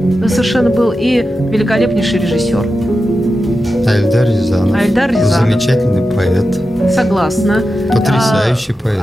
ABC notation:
X:1
M:3/4
L:1/8
Q:1/4=107
K:F#
V:1 name="Felt piano"
z B c4 | =d2 A2 G2 | z B c4 | d2 B2 A2 |
c4 f2 |]
V:2 name="Felt piano"
(3F,, G, F (3G F G (3C C, G, | (3A,, G, E (3A, G, A, (3G, E, G, | (3A,, A, F (3D A, D (3A, F, A, | (3B,, A, F (3A, F, F (3A, F, A, |
(3F,, F, F (3G, G F (3G, C, F, |]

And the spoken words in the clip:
совершенно был и великолепнейший режиссер. Альдар Рязанов. Альдар Рязанов. Замечательный поэт. Согласна. Потрясающий а, поэт.